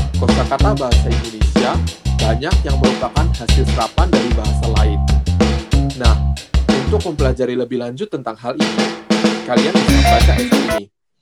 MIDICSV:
0, 0, Header, 1, 7, 480
1, 0, Start_track
1, 0, Tempo, 639659
1, 1653, Time_signature, 4, 2, 24, 8
1, 8091, End_track
2, 0, Start_track
2, 0, Title_t, "Clean electric guitar"
2, 0, Program_c, 0, 27
2, 7540, Note_on_c, 0, 77, 85
2, 7546, Note_on_c, 0, 71, 76
2, 7552, Note_on_c, 0, 65, 68
2, 7638, Note_off_c, 0, 65, 0
2, 7644, Note_off_c, 0, 71, 0
2, 7652, Note_off_c, 0, 77, 0
2, 8017, Note_on_c, 0, 76, 96
2, 8020, Note_on_c, 0, 71, 87
2, 8025, Note_on_c, 0, 65, 69
2, 8091, Note_off_c, 0, 65, 0
2, 8091, Note_off_c, 0, 71, 0
2, 8091, Note_off_c, 0, 76, 0
2, 8091, End_track
3, 0, Start_track
3, 0, Title_t, "Clean electric guitar"
3, 0, Program_c, 1, 27
3, 7417, Note_on_c, 1, 61, 85
3, 7499, Note_off_c, 1, 61, 0
3, 7786, Note_on_c, 1, 59, 73
3, 7851, Note_off_c, 1, 59, 0
3, 7891, Note_on_c, 1, 61, 74
3, 7974, Note_off_c, 1, 61, 0
3, 8091, End_track
4, 0, Start_track
4, 0, Title_t, "Picked electric bass"
4, 0, Program_c, 2, 34
4, 105, Note_on_c, 2, 41, 68
4, 188, Note_off_c, 2, 41, 0
4, 222, Note_on_c, 2, 37, 86
4, 323, Note_off_c, 2, 37, 0
4, 456, Note_on_c, 2, 49, 91
4, 559, Note_off_c, 2, 49, 0
4, 693, Note_on_c, 2, 37, 79
4, 880, Note_off_c, 2, 37, 0
4, 1310, Note_on_c, 2, 40, 73
4, 1391, Note_off_c, 2, 40, 0
4, 1543, Note_on_c, 2, 36, 86
4, 1627, Note_off_c, 2, 36, 0
4, 1650, Note_on_c, 2, 37, 99
4, 1756, Note_off_c, 2, 37, 0
4, 2023, Note_on_c, 2, 37, 72
4, 2107, Note_off_c, 2, 37, 0
4, 2384, Note_on_c, 2, 35, 83
4, 2485, Note_off_c, 2, 35, 0
4, 2621, Note_on_c, 2, 37, 79
4, 2806, Note_off_c, 2, 37, 0
4, 3345, Note_on_c, 2, 37, 83
4, 3447, Note_off_c, 2, 37, 0
4, 3476, Note_on_c, 2, 36, 82
4, 3557, Note_off_c, 2, 36, 0
4, 3578, Note_on_c, 2, 37, 90
4, 3870, Note_off_c, 2, 37, 0
4, 3957, Note_on_c, 2, 41, 87
4, 4038, Note_off_c, 2, 41, 0
4, 4066, Note_on_c, 2, 37, 80
4, 4168, Note_off_c, 2, 37, 0
4, 4302, Note_on_c, 2, 49, 89
4, 4406, Note_off_c, 2, 49, 0
4, 4543, Note_on_c, 2, 37, 88
4, 4729, Note_off_c, 2, 37, 0
4, 5156, Note_on_c, 2, 40, 79
4, 5238, Note_off_c, 2, 40, 0
4, 5392, Note_on_c, 2, 36, 81
4, 5476, Note_off_c, 2, 36, 0
4, 7420, Note_on_c, 2, 37, 113
4, 7605, Note_off_c, 2, 37, 0
4, 7664, Note_on_c, 2, 37, 104
4, 7764, Note_off_c, 2, 37, 0
4, 8091, End_track
5, 0, Start_track
5, 0, Title_t, "Muted clean electric guitar strokes"
5, 7404, Note_on_c, 9, 29, 48
5, 7479, Note_off_c, 9, 29, 0
5, 7647, Note_on_c, 9, 29, 40
5, 7722, Note_off_c, 9, 29, 0
5, 7777, Note_on_c, 9, 29, 45
5, 7852, Note_off_c, 9, 29, 0
5, 7888, Note_on_c, 9, 29, 46
5, 7963, Note_off_c, 9, 29, 0
5, 8020, Note_on_c, 9, 29, 53
5, 8091, Note_off_c, 9, 29, 0
5, 8091, End_track
6, 0, Start_track
6, 0, Title_t, "Muted picked electric bass strokes"
6, 1174, Note_on_c, 9, 29, 43
6, 1249, Note_off_c, 9, 29, 0
6, 2271, Note_on_c, 9, 29, 41
6, 2346, Note_off_c, 9, 29, 0
6, 5026, Note_on_c, 9, 29, 45
6, 5101, Note_off_c, 9, 29, 0
6, 8036, Note_on_c, 9, 29, 49
6, 8091, Note_off_c, 9, 29, 0
6, 8091, End_track
7, 0, Start_track
7, 0, Title_t, "Drums"
7, 104, Note_on_c, 9, 42, 41
7, 179, Note_off_c, 9, 42, 0
7, 214, Note_on_c, 9, 38, 102
7, 289, Note_off_c, 9, 38, 0
7, 345, Note_on_c, 9, 42, 35
7, 420, Note_off_c, 9, 42, 0
7, 442, Note_on_c, 9, 42, 72
7, 454, Note_on_c, 9, 36, 89
7, 517, Note_off_c, 9, 42, 0
7, 529, Note_off_c, 9, 36, 0
7, 575, Note_on_c, 9, 42, 46
7, 650, Note_off_c, 9, 42, 0
7, 686, Note_on_c, 9, 42, 96
7, 693, Note_on_c, 9, 36, 91
7, 761, Note_off_c, 9, 42, 0
7, 768, Note_off_c, 9, 36, 0
7, 828, Note_on_c, 9, 38, 32
7, 903, Note_off_c, 9, 38, 0
7, 932, Note_on_c, 9, 42, 63
7, 1007, Note_off_c, 9, 42, 0
7, 1061, Note_on_c, 9, 36, 77
7, 1063, Note_on_c, 9, 42, 47
7, 1136, Note_off_c, 9, 36, 0
7, 1138, Note_off_c, 9, 42, 0
7, 1170, Note_on_c, 9, 38, 94
7, 1245, Note_off_c, 9, 38, 0
7, 1302, Note_on_c, 9, 42, 32
7, 1377, Note_off_c, 9, 42, 0
7, 1403, Note_on_c, 9, 42, 63
7, 1478, Note_off_c, 9, 42, 0
7, 1540, Note_on_c, 9, 42, 48
7, 1615, Note_off_c, 9, 42, 0
7, 1642, Note_on_c, 9, 42, 83
7, 1717, Note_off_c, 9, 42, 0
7, 1882, Note_on_c, 9, 42, 71
7, 1895, Note_on_c, 9, 36, 89
7, 1957, Note_off_c, 9, 42, 0
7, 1970, Note_off_c, 9, 36, 0
7, 2021, Note_on_c, 9, 42, 46
7, 2096, Note_off_c, 9, 42, 0
7, 2131, Note_on_c, 9, 38, 89
7, 2206, Note_off_c, 9, 38, 0
7, 2371, Note_on_c, 9, 42, 66
7, 2379, Note_on_c, 9, 36, 89
7, 2446, Note_off_c, 9, 42, 0
7, 2454, Note_off_c, 9, 36, 0
7, 2507, Note_on_c, 9, 42, 46
7, 2582, Note_off_c, 9, 42, 0
7, 2615, Note_on_c, 9, 42, 99
7, 2619, Note_on_c, 9, 36, 88
7, 2690, Note_off_c, 9, 42, 0
7, 2694, Note_off_c, 9, 36, 0
7, 2751, Note_on_c, 9, 42, 33
7, 2757, Note_on_c, 9, 38, 33
7, 2826, Note_off_c, 9, 42, 0
7, 2832, Note_off_c, 9, 38, 0
7, 2856, Note_on_c, 9, 42, 69
7, 2931, Note_off_c, 9, 42, 0
7, 2987, Note_on_c, 9, 36, 80
7, 2990, Note_on_c, 9, 42, 45
7, 3062, Note_off_c, 9, 36, 0
7, 3065, Note_off_c, 9, 42, 0
7, 3099, Note_on_c, 9, 38, 100
7, 3174, Note_off_c, 9, 38, 0
7, 3231, Note_on_c, 9, 42, 30
7, 3236, Note_on_c, 9, 36, 76
7, 3306, Note_off_c, 9, 42, 0
7, 3311, Note_off_c, 9, 36, 0
7, 3335, Note_on_c, 9, 42, 65
7, 3410, Note_off_c, 9, 42, 0
7, 3474, Note_on_c, 9, 42, 50
7, 3549, Note_off_c, 9, 42, 0
7, 3574, Note_on_c, 9, 42, 81
7, 3576, Note_on_c, 9, 36, 103
7, 3649, Note_off_c, 9, 42, 0
7, 3651, Note_off_c, 9, 36, 0
7, 3811, Note_on_c, 9, 42, 67
7, 3824, Note_on_c, 9, 36, 82
7, 3886, Note_off_c, 9, 42, 0
7, 3899, Note_off_c, 9, 36, 0
7, 3949, Note_on_c, 9, 42, 46
7, 4024, Note_off_c, 9, 42, 0
7, 4056, Note_on_c, 9, 38, 100
7, 4131, Note_off_c, 9, 38, 0
7, 4191, Note_on_c, 9, 42, 35
7, 4266, Note_off_c, 9, 42, 0
7, 4288, Note_on_c, 9, 42, 70
7, 4302, Note_on_c, 9, 36, 95
7, 4363, Note_off_c, 9, 42, 0
7, 4377, Note_off_c, 9, 36, 0
7, 4426, Note_on_c, 9, 42, 50
7, 4501, Note_off_c, 9, 42, 0
7, 4535, Note_on_c, 9, 42, 85
7, 4542, Note_on_c, 9, 36, 88
7, 4610, Note_off_c, 9, 42, 0
7, 4617, Note_off_c, 9, 36, 0
7, 4777, Note_on_c, 9, 42, 58
7, 4852, Note_off_c, 9, 42, 0
7, 4909, Note_on_c, 9, 42, 46
7, 4910, Note_on_c, 9, 36, 75
7, 4984, Note_off_c, 9, 42, 0
7, 4985, Note_off_c, 9, 36, 0
7, 5018, Note_on_c, 9, 38, 95
7, 5093, Note_off_c, 9, 38, 0
7, 5153, Note_on_c, 9, 42, 27
7, 5228, Note_off_c, 9, 42, 0
7, 5254, Note_on_c, 9, 42, 61
7, 5329, Note_off_c, 9, 42, 0
7, 5393, Note_on_c, 9, 42, 47
7, 5468, Note_off_c, 9, 42, 0
7, 6454, Note_on_c, 9, 38, 53
7, 6529, Note_off_c, 9, 38, 0
7, 6587, Note_on_c, 9, 38, 49
7, 6662, Note_off_c, 9, 38, 0
7, 6831, Note_on_c, 9, 38, 58
7, 6906, Note_off_c, 9, 38, 0
7, 6935, Note_on_c, 9, 38, 87
7, 7010, Note_off_c, 9, 38, 0
7, 7178, Note_on_c, 9, 38, 94
7, 7253, Note_off_c, 9, 38, 0
7, 7315, Note_on_c, 9, 38, 85
7, 7390, Note_off_c, 9, 38, 0
7, 7417, Note_on_c, 9, 36, 122
7, 7421, Note_on_c, 9, 49, 110
7, 7424, Note_on_c, 9, 82, 64
7, 7492, Note_off_c, 9, 36, 0
7, 7496, Note_off_c, 9, 49, 0
7, 7499, Note_off_c, 9, 82, 0
7, 7554, Note_on_c, 9, 82, 71
7, 7557, Note_on_c, 9, 42, 36
7, 7629, Note_off_c, 9, 82, 0
7, 7632, Note_off_c, 9, 42, 0
7, 7652, Note_on_c, 9, 42, 77
7, 7659, Note_on_c, 9, 82, 58
7, 7661, Note_on_c, 9, 36, 94
7, 7727, Note_off_c, 9, 42, 0
7, 7734, Note_off_c, 9, 82, 0
7, 7736, Note_off_c, 9, 36, 0
7, 7791, Note_on_c, 9, 82, 61
7, 7792, Note_on_c, 9, 42, 50
7, 7866, Note_off_c, 9, 82, 0
7, 7867, Note_off_c, 9, 42, 0
7, 7895, Note_on_c, 9, 82, 71
7, 7896, Note_on_c, 9, 38, 117
7, 7970, Note_off_c, 9, 82, 0
7, 7971, Note_off_c, 9, 38, 0
7, 8032, Note_on_c, 9, 42, 36
7, 8033, Note_on_c, 9, 82, 56
7, 8091, Note_off_c, 9, 42, 0
7, 8091, Note_off_c, 9, 82, 0
7, 8091, End_track
0, 0, End_of_file